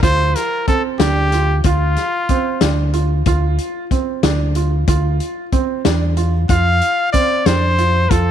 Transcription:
0.03 D2 F4 C5, kick, closed hi-hat
0.35 A#4, snare, closed hi-hat
0.67 C4 A4, kick, closed hi-hat
0.99 D2 D4 G4, snare, closed hi-hat
1.32 F4, snare, closed hi-hat
1.64 D2 F4, kick, closed hi-hat
1.96 snare, closed hi-hat
2.29 C4, kick, closed hi-hat
2.61 D2 D4, snare, closed hi-hat
2.93 F4, closed hi-hat
3.26 D2 F4, kick, closed hi-hat
3.58 closed hi-hat
3.91 C4, kick, closed hi-hat
4.23 D2 D4, snare, closed hi-hat
4.55 F4, closed hi-hat
4.88 D2 F4, kick, closed hi-hat
5.20 closed hi-hat
5.52 C4, kick, closed hi-hat
5.85 E2 D4, snare, closed hi-hat
6.17 F4, closed hi-hat
6.49 F2 F4 F5, kick, closed hi-hat
6.81 closed hi-hat
7.12 C4 D5, kick, closed hi-hat
7.46 F2 D4 C5, snare, closed hi-hat
7.78 F4, closed hi-hat
8.10 F2 F4 A4, kick, closed hi-hat

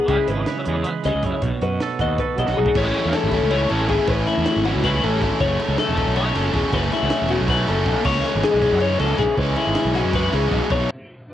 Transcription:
Already playing: B4
0.08 C#2 C#3 G#3 E4 G#4 B4, kick, closed hi-hat
0.28 G#1 G#4 B4, closed hi-hat
0.46 B4 C#5, snare, closed hi-hat
0.65 E2 G#3 G#4, closed hi-hat
0.84 B4, closed hi-hat
1.03 C#2 C#3 G#4 D#5, snare, closed hi-hat
1.14 C#2
1.22 F#2 E4 C#5, kick, closed hi-hat
1.42 B1 B2, kick, closed hi-hat
1.61 F#2 F#4 B4, closed hi-hat
1.80 A4, snare, closed hi-hat
1.99 D#2 B3 F#4 D#5, kick, closed hi-hat
2.18 A4 B4, kick, closed hi-hat
2.38 B1 F#3 E4 D#5, closed hi-hat
2.47 B1 F#4, snare
2.57 B1 D#4 G#4
2.66 kick
2.74 A1 A2 E3 A3 C#4 E4 C#5, kick, crash
2.94 ride
3.05 E2
3.13 A4, snare, ride
3.23 G#1
3.31 A3 C#4 E4, kick, snare, ride
3.43 C#2
3.50 E3 A3 C#4 E4 C#5, ride
3.69 A1 A3 C#4 E4 A4, ride
3.89 G#1 A2 E3 A3 C#4 E4 G#4, kick, ride
4.07 A1 A2 E3 A3 C#4 E4 B4, kick, ride
4.27 E4, snare, ride
4.38 E2
4.46 snare, ride
4.56 G#1
4.64 A3 C#4 E4 F#4, ride
4.76 C#2
4.83 E3 A3 C#4 E4 B4, kick, ride
5.02 A1 A3 C#4 E4 A4, ride
5.22 G#1 A2 E3 A3 C#4 E4, kick, snare, ride
5.40 F#1 F#2 C#3 F#3 A3 C#4 C#5, kick, ride
5.60 ride
5.68 C#2
5.78 A4, snare, ride
5.88 E1
5.97 F#3 A3 C#4, kick, ride
6.07 B1
6.14 C#3 F#3 A3 C#4 C#5, ride
6.33 F#1 F#3 A3 C#4 A4, snare, ride
6.52 E1 F#2 C#3 F#3 A3 C#4 G#4, kick, ride
6.72 F#1 F#2 C#3 F#3 A3 C#4 B4, kick, ride
6.92 E4, snare, ride
7.03 C#2
7.10 snare, ride
7.22 E1
7.28 F#3 A3 C#4 F#4, ride
7.41 B1
7.47 C#3 F#3 A3 C#4 B4, kick, ride
7.66 F#1 F#3 A3 C#4 A4, snare, ride
7.86 B1 F#2 C#3 F#3 A3 C#4, kick, ride
8.04 C#2 C#3 E3 G#3 C#4 C#5, kick, crash
8.25 snare, ride
8.35 G#1
8.43 G#4, snare, ride
8.54 B1
8.61 E3 G#3 C#4, kick, ride
8.72 F#2
8.80 C#3 E3 G#3 C#4 C#5, ride
8.99 C#2 E3 G#3 C#4 A4, ride
9.17 B1 C#3 E3 G#3 C#4 G#4, kick, snare, ride
9.35 C#2 C#3 E3 G#3 C#4 B4, kick, ride
9.56 E4, ride
9.67 G#1
9.75 snare, ride
9.85 B1
9.93 E3 G#3 C#4 F#4, snare, ride
10.04 F#2
10.12 C#3 E3 G#3 C#4 B4, kick, ride
10.30 C#2 E3 G#3 C#4 G#4, snare, ride
10.50 B1 C#3 E3 G#3 C#4, kick, ride
10.68 B1 B2 F#3 A3 D#4 C#5, kick, ride

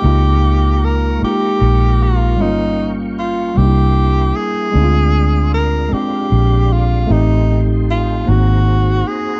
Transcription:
Already playing: G4 F5
0.02 C#2 G#3 A#3 D#4 A#4 A#5 C#6
0.07 F4
0.84 A#4
1.19 G#3 A#3 D#4, muted fingered electric bass stroke
1.24 F4 G4
1.31 G4
1.61 A#1
2.02 F4
2.36 G1 G3 G#3 C#4 F5 G5 C#6
2.41 A#3 D#4 F4
3.19 F4
3.54 C2 G3 A#3 D4 G4 E5 C6
3.60 D#4
3.66 E4
4.36 G#4
4.72 D2 G#3 C4 D4 D5 F5
4.77 D#4
4.84 F4
5.54 A#4
5.89 G#3 C4 D4, muted fingered electric bass stroke
5.93 G4
6.32 A#1
6.73 F4
7.07 A1 A3 C4 D#4 A4 D#5 G5 C6
7.12 D#4 G4
7.91 F4
8.25 G#1 A#3 B3 D#4 G#4 C5 F#5 A#5
8.29 C4 F#4
9.07 G#4

